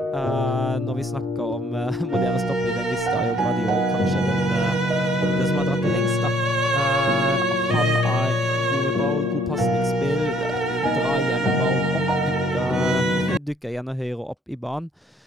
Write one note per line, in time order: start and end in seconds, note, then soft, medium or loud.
0.00 0.20 D#3 medium
0.00 0.26 F#4 soft
0.00 0.26 A#4 medium
0.00 0.26 D#5 medium
0.00 0.25 F#5 medium
0.23 2.08 A#2 medium
0.23 1.46 G#4 soft
0.23 1.45 D5 medium
0.55 1.17 D4 soft
0.87 1.49 F4 soft
1.19 1.81 D4 soft
1.50 2.11 F4 soft
1.82 2.12 D4 soft
2.11 3.96 B1 medium
2.11 3.96 B2 medium
2.11 3.32 A#4 medium
2.11 3.03 A#4 medium
2.11 3.02 F5 medium
3.06 3.38 F#5 medium
3.36 3.98 F#3 soft
3.36 3.98 B3 soft
3.36 3.98 D#4 medium
3.36 5.80 B4 medium
3.36 3.69 G#5 medium
3.68 4.88 A#4 medium
3.68 4.88 D#5 medium
3.68 4.95 F#5 loud
4.00 5.81 F#1 medium
4.00 5.81 F#2 medium
4.90 5.20 D#5 medium
5.21 5.82 F#3 soft
5.21 5.82 B3 soft
5.21 5.82 D#4 medium
5.21 5.80 F#4 soft
5.21 5.80 A#4 soft
5.21 5.65 D#5 medium
5.84 7.67 A#1 medium
5.84 7.66 A#2 medium
5.84 7.72 C#5 loud
7.07 7.68 F#3 soft
7.07 7.68 A#3 soft
7.07 7.68 E4 medium
7.69 9.54 A#1 medium
7.69 9.54 A#2 medium
7.69 8.04 D#5 loud
8.03 9.28 C#5 loud
8.95 9.56 F#3 soft
8.95 9.56 A#3 soft
8.95 9.57 E4 soft
9.53 9.61 A4 medium
9.58 11.42 B1 medium
9.58 11.42 B2 medium
9.58 12.71 A#4 medium
9.58 10.49 A#4 medium
9.58 10.17 F5 medium
10.52 10.84 F#5 medium
10.83 11.44 A#3 medium
10.83 11.44 B3 soft
10.83 11.44 D#4 medium
10.83 11.46 D#5 medium
10.83 11.41 G#5 medium
11.45 13.27 F#1 medium
11.45 13.27 F#2 medium
11.45 12.35 A#4 medium
11.45 12.08 D#5 medium
11.45 12.08 F#5 medium
12.08 12.97 D#5 medium
12.08 12.97 F#5 medium
12.08 12.96 A#5 medium
12.70 13.29 F#3 soft
12.70 13.29 B3 soft
12.70 13.30 D#4 medium
12.70 13.30 B4 loud
13.31 13.37 A#1 medium
13.31 13.37 A#2 medium
13.31 13.37 C#5 loud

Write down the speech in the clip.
Uh, når vi snakker om uh, moderne stopper i den lista, er jo Guardiol kanskje den, uh, den som har dratt det lengst, da. Uh, han er god med ball, god pasningsspill. Drar gjerne ballen opp, dukker, dukker gjerne høyre opp i banen.